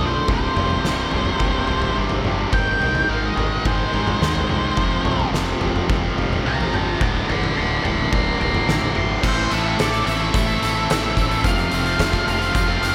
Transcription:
Already playing: D2 A2
0.00 B1 D2 A2 D3 F3 A3 D4, mid tom
0.06 C5
0.14 D3 F3 A3 D4
0.27 C1 C2 G2 C3, kick, floor tom
0.33 C5
0.55 F1 C2 G2 C3, floor tom, mid tom
0.70 floor tom
0.82 C1 C2 G2 C3, snare
1.11 C1 C2 G2 C3, floor tom
1.25 mid tom
1.39 C1 C2 G2 C3, kick, floor tom
1.67 C1 C2 G2 C3, floor tom
1.82 floor tom
1.96 G1 C2 G2 C3
2.09 floor tom
2.24 G1 C2 G2 C3, mid tom
2.52 G#1 G#2 D#3 G#3 G5, kick, floor tom
2.79 C2 G#2 D#3 G#3, floor tom
2.95 floor tom
3.08 G#1 G#2 D#3 G#3 F5
3.26 D#5
3.36 G#1 G#2 D#3 G#3, floor tom
3.65 G#1 G#2 D#3 G#3 C5, kick, floor tom
3.93 G#1 G#2 D#3 G#3, floor tom
4.07 floor tom, mid tom
4.21 D#2 G#2 D#3 G#3, snare
4.35 floor tom
4.49 C2 G#2 D#3 G#3, mid tom
4.76 F1 F2 C3 F3, kick, floor tom
5.04 B1 F2 C3 F3, floor tom, mid tom
5.20 floor tom
5.32 F1 F2 C3 F3, snare
5.60 F1 F2 C3 F3, floor tom
5.76 mid tom
5.87 F1 F2 C3 F3, kick, floor tom
6.16 F1 F2 C3 F3, floor tom
6.33 floor tom
6.44 C2 F2 C3 F3 G5 A#5
6.61 floor tom
6.70 G#1 F2 C3 F3 G5, mid tom
6.76 A#5
7.00 D1 D2 A2 D3 G5 A#5, kick, floor tom
7.28 G1 D2 A2 D3 A5 C6, floor tom
7.44 floor tom
7.54 D1 D2 A2 D3 A5
7.58 C6
7.84 D1 D2 A2 D3 A5 C6, floor tom
8.12 D1 D2 A2 D3 A#5 D6, kick, floor tom
8.39 D1 D2 A2 D3 A#5 D6, floor tom
8.54 floor tom, mid tom
8.67 A1 D2 A2 D3 A#5, snare
8.71 D6
8.81 floor tom
8.93 G#1 D2 A2 D3, mid tom
8.97 C6
9.21 A1 A2 E3 A3 C4 E4 A4, kick, crash
9.28 C5
9.36 muted distorted electric guitar stroke
9.50 A1 A3 C4 E4 A4 E5, closed hi-hat
9.64 A3 C4 E4 A4
9.78 A1 A2 E3 A3 C4 E4 A4 D5, snare, closed hi-hat
9.92 A3 C4 E4 A4, closed hi-hat
10.06 A1 A3 C4 E4 A4 E5, closed hi-hat
10.19 A3 C4 E4 A4
10.34 A1, kick, closed hi-hat
10.46 A3 C4 E4 A4, closed hi-hat
10.60 A1 A3 C4 E4 A4, snare, closed hi-hat
10.74 A3 C4 E4 A4
10.88 A1 A2 E3 A3 C4 E4 A4, snare, closed hi-hat
11.03 A3 C4 E4 A4
11.16 A1 A3 C4 E4 A4, kick, closed hi-hat
11.31 A3 C4 E4 A4, closed hi-hat
11.44 F1 F2 C3 F3 A3 C4 F4 F5, kick, closed hi-hat
11.57 muted distorted electric guitar stroke, closed hi-hat
11.71 F1 F3 A3 C4 F4, closed hi-hat
11.86 F3 A3 C4 F4, closed hi-hat
11.98 F1 F2 C3 F3 A3 C4 F4, kick, snare, closed hi-hat
12.11 F3 A3 C4 F4, kick, closed hi-hat
12.26 F1 F3 A3 C4 F4 F5, closed hi-hat
12.39 F3 A3 C4 F4, closed hi-hat
12.55 F1, kick, closed hi-hat
12.66 F3 A3 C4 F4
12.80 F1 F3 A3 C4 F4, snare, closed hi-hat

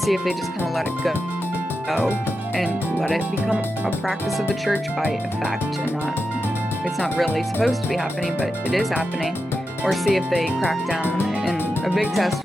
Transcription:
Already playing: C6
0.01 F3 C4 E4 A4 C5 F5, pandeiro
0.17 A4 C5 F5, pandeiro
0.29 A#5, muted cavaquinho stroke, pandeiro
0.41 C4 E4 A4 C5 F5, pandeiro
0.58 C3 A4 C5 F5 A5, pandeiro
0.74 pandeiro
0.84 C3 C4 E4 A4 C6, pandeiro
0.96 A4 C5 F5, pandeiro
1.13 F3 C4 E4 A4 C5 F5, pandeiro
1.28 A4 C5 F5, pandeiro
1.40 A5, muted cavaquinho stroke, pandeiro
1.52 C4 E4 A4 C5 F5, pandeiro
1.69 C3, pandeiro
1.84 A4 C5 F5, pandeiro
1.95 A#2 C4 E4 A4 C5 F5 G5, pandeiro
2.08 A4 C5 F5, pandeiro
2.24 A2 G3 C#4 E4 G4 A4 C#5 G5, pandeiro
2.38 A4 C#5 G5, pandeiro
2.43 F5
2.50 muted cavaquinho stroke, pandeiro
2.63 G3 C#4 E4 A4 C#5 G5, pandeiro
2.80 E3 G4 A4 C#5 G5, pandeiro
2.97 pandeiro
3.08 E3 G3 C#4 E4 A5, pandeiro
3.19 A4 C#5 G5, pandeiro
3.36 A2 G3 C#4 E4 G4 A4 C#5 E5 G5, pandeiro
3.51 A4 C#5 G5, pandeiro
3.63 muted cavaquinho stroke, pandeiro
3.76 G3 C#4 E4 A4 C#5 G5, pandeiro
3.93 E3, pandeiro
4.08 A4 C#5 G5, pandeiro
4.20 C#3 G3 C#4 E4 G4 A4 C#5 E5 G5, pandeiro
4.32 A4 C#5 G5, pandeiro
4.48 D3 F3 C4 D4 E4 A4 C5 F5, pandeiro
4.64 A4 C5 F5, pandeiro
4.75 muted cavaquinho stroke, pandeiro
4.87 F3 C4 A4 C5 F5, pandeiro
5.05 A2 D4 A4 C5 F5, pandeiro
5.20 pandeiro
5.32 A2 F3 C4 E4 A5, pandeiro
5.44 A4 C5 F5, pandeiro
5.60 D3 F3 C4 D4 E4 A4 C5 F5, pandeiro
5.76 A4 C5 F5 A5, pandeiro
5.87 muted cavaquinho stroke, pandeiro
5.99 F3 C4 E4 A4 C5 F5 A#5, pandeiro
6.17 A2, pandeiro
6.31 A4 C5 F5, pandeiro
6.43 A2 F3 C4 D4 E4 A4 C5 F5 A5, pandeiro
6.55 A4 C5 F5, pandeiro
6.71 D3 F3 C4 D4 E4 A4 C5 F5, pandeiro
6.87 A4 C5 F5, pandeiro
6.99 G5, muted cavaquinho stroke, pandeiro
7.11 F3 C4 E4 A4 C5 F5, pandeiro
7.28 A2 D4 A4 C5 F5, pandeiro
7.43 pandeiro
7.54 A2 F3 C4 E4 D5, pandeiro
7.67 A4 C5 F5, pandeiro
7.84 D3 F3 C4 D4 E4 A4 C5 F5, pandeiro
7.98 A4 C5 F5, pandeiro
8.10 D5, muted cavaquinho stroke, pandeiro
8.22 F3 C4 E4 A4 C5 F5, pandeiro
8.39 A2, pandeiro
8.54 A4 C5 F5, pandeiro
8.65 C3 F3 C4 D4 E4 A4 C5 F5, pandeiro
8.79 A4 C5 F5, pandeiro
8.95 F3 C4 E4 A4 C5 F5, pandeiro
9.11 E4 A4 C5 F5, pandeiro
9.23 C4 E4 A4 C5 F5, pandeiro
9.35 C3, pandeiro
9.52 C3 G5, pandeiro
9.67 C4 E4 A4 C5 F5, pandeiro
9.78 E4 A4 C5 F5 A5, pandeiro
9.91 F3 C4 E4 A4 C5 F5, pandeiro
10.07 C3 F3 C4 E4 A4 C5 F5, pandeiro
10.22 pandeiro
10.33 C4 E4 A4 C5 F5, pandeiro
10.46 C3 E4 A4 C5 F5 A#5, pandeiro
10.64 C3 F3, pandeiro
10.77 C4 E4 A4 C5 F5, pandeiro
10.85 C6
10.89 E4 A4 C5 F5 B5, pandeiro
11.02 F3 F#3 B3 D#4 A4 C5 F5, pandeiro
11.19 G#2 G#3 F#4 G#4 B4 D#5, pandeiro
11.34 F#4 G#4 B4 D#5 G#5, pandeiro
11.46 F#4 G#4 B4 D#5, pandeiro
11.59 D#3 F#3 B3 D#4, pandeiro
11.75 D#3 A#5, pandeiro
11.90 F#3 B3 D#4 G#4 B4 D#5, pandeiro
12.01 F#4 G#4 B4 D#5 G#5, pandeiro
12.14 G#3 G#4 B4 D#5, pandeiro
12.29 C#3 G#3 B3 F4 B4 C#5 F5 G5, pandeiro
12.33 F4

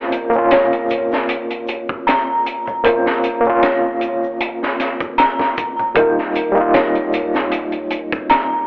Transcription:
Already playing: A#1 A#3 C4 C#4 F4 A#4
0.12 closed hi-hat, shaker
0.30 A#3, shaker
0.36 C#4 F4
0.51 C#5, snare, closed hi-hat, shaker
0.73 closed hi-hat
0.89 G#1, closed hi-hat, shaker
1.11 snare, shaker
1.29 closed hi-hat, shaker
1.51 closed hi-hat
1.68 closed hi-hat, shaker
1.89 kick, shaker
2.07 A#5, snare, closed hi-hat, shaker
2.46 closed hi-hat, shaker
2.67 low conga, shaker
2.84 A#3 C4 C#4 F4 A#4, kick, closed hi-hat, shaker
3.06 snare
3.24 closed hi-hat, shaker
3.41 A#3, shaker
3.45 A#1 C#4
3.50 F4
3.63 C#5, snare, closed hi-hat, shaker
4.01 G#1, closed hi-hat, shaker
4.23 shaker
4.40 closed hi-hat, shaker
4.63 snare
4.80 snare, closed hi-hat, shaker
5.01 kick, shaker
5.18 A#5, snare, closed hi-hat, shaker
5.40 snare, low conga
5.58 kick, closed hi-hat, shaker
5.79 low conga, shaker
5.95 D#1 G3 A#3 D#4 A#4, kick, closed hi-hat, shaker
5.99 F4
6.18 snare
6.35 closed hi-hat, shaker
6.52 G3 A#3, shaker
6.58 D#4 F4
6.74 C#5, snare, closed hi-hat, shaker
6.95 closed hi-hat
7.13 C#2, closed hi-hat, shaker
7.34 snare, shaker
7.52 closed hi-hat, shaker
7.72 closed hi-hat
7.91 closed hi-hat, shaker
8.12 kick, shaker
8.30 A#5, snare, closed hi-hat, shaker

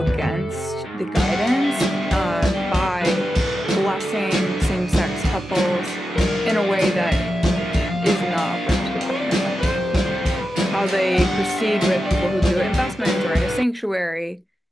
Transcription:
Already playing: B4
0.06 D2, kick
0.19 A2 A4, floor tom
0.52 C3
0.85 G#2
1.15 G2 D3 G3 B3 D4 G4 F#5, kick, snare, crash, tambourine
1.47 ride, tambourine
1.60 G3 B3 D4 G4 E5
1.76 G2 D3 G3, ride
1.80 B3 D4 G4, snare, tambourine
2.06 G3 B3 D4
2.11 G4 D5, kick, ride, tambourine
2.24 muted overdriven electric guitar stroke
2.42 kick, snare, ride, tambourine
2.54 G3 B3 D4 G4
2.70 G3 B3 D4 G4
2.74 kick, ride, tambourine
2.86 muted overdriven electric guitar stroke
3.02 G2 D3 G3 B3 B4, ride, tambourine
3.06 D4 G4, snare
3.17 B3 D4 G4
3.22 G3
3.33 D2 A2 D3 A3 F#4, kick, tambourine, crash
3.64 D2 A2 D3 A3 A4
3.68 F#4, snare, tambourine
4.00 ride, tambourine
4.13 A3 F#4
4.17 D3
4.28 D2 A2 D3 A3 F#4, ride, tambourine
4.33 snare
4.58 A2 D3 A3, kick, tambourine
4.62 F#4, ride
4.75 muted overdriven electric guitar stroke
4.92 kick, snare, ride, tambourine
5.04 A3 F#4
5.08 D3
5.19 A2 D3 A3, tambourine
5.24 F#4, kick, ride
5.36 muted overdriven electric guitar stroke
5.49 D2 A2 D3 A3
5.54 F#4, snare, ride, tambourine
5.68 D3 A3 F#4
5.83 A2 D3 A3 F#4, tambourine
5.87 ride
6.14 A#2 F3 A#3 D4 F4 A#4, kick, crash, tambourine
6.19 snare
6.47 ride, tambourine
6.62 D4 F4 A#4 D5
6.66 A#3
6.77 A#2 F3 A#3 D4, ride, tambourine
6.81 F4 A#4, snare
7.07 A#3 E5
7.12 D4 F4 A#4, kick, ride, tambourine
7.27 muted overdriven electric guitar stroke
7.43 kick, snare, ride, tambourine
7.56 A#3 D4 F4 A#4
7.71 A#3 D4 F4 A#4, kick, ride, tambourine
7.82 F5
7.88 muted overdriven electric guitar stroke
8.03 A#2 F3 A#3 D4 F4, snare, ride, tambourine
8.07 A#4
8.20 A#3 D4 F4 A#4
8.31 F5
8.36 A#3 D4 F4 A#4, ride, tambourine
8.68 F2 C3 F3 A3 C4 F4, kick, snare, ride, tambourine
9.01 ride, tambourine
9.09 D5
9.14 A3 C4 F4
9.18 F3
9.30 F2 C3 F3 A3 C4 F4, snare, ride, tambourine
9.59 F3 A3 C4 F4 C5, kick, ride
9.66 tambourine
9.76 muted overdriven electric guitar stroke
9.94 kick, snare, ride, tambourine
10.06 A3 C4 F4
10.10 F3
10.22 F3 A3 C4, kick, tambourine
10.26 F4, ride
10.39 B4, muted overdriven electric guitar stroke
10.55 F2 C3 F3 A3 C4 F4, snare, ride, tambourine
10.70 F3 A3 C4 F4
10.85 F3 A3 C4, ride, tambourine
10.89 F4
11.14 G2 D3 F#5, tambourine, crash
11.18 G3 B3 D4 G4, kick, snare
11.49 ride, tambourine
11.58 E5
11.63 B3 D4 G4
11.68 G3
11.78 G2 D3 G3 B3 D4, ride, tambourine
11.82 G4, snare
12.06 D5
12.10 G3 B3 D4 G4, kick, ride, tambourine
12.27 muted overdriven electric guitar stroke
12.42 kick, snare, ride, tambourine
12.57 G3 B3 D4 G4
12.71 G3 B3 D4 G4, kick, ride, tambourine
12.89 muted overdriven electric guitar stroke
13.01 G2 B4, ride, tambourine
13.06 D3 G3 B3 D4 G4, snare
13.17 B3 D4 G4
13.22 G3
13.33 D2 A2 D3 A3, kick, ride, tambourine
13.38 F#4

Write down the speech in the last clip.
against the guidance um, by blessing same sex couples in a way that is not according to the document. Like, you know, how they proceed with people who do investments or in a sanctuary